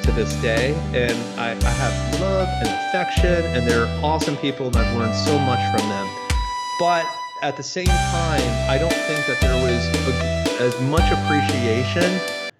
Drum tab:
CC |------|x-----|------|------|
RD |xxx-x-|------|------|------|
HH |------|x-x-x-|x-x-x-|x-x-x-|
CP |------|------|------|------|
SD |--o-o-|--o-o-|--o-o-|--o-o-|
BD |o-----|o-----|o-----|o-----|

CC |------|x-----|------|------|
RD |------|x-x-xx|x-x-xx|x-x-xx|
HH |------|------|------|------|
CP |x-----|------|------|------|
SD |------|--o-o-|--o-o-|--o-o-|
BD |o-----|o-----|o-----|o-----|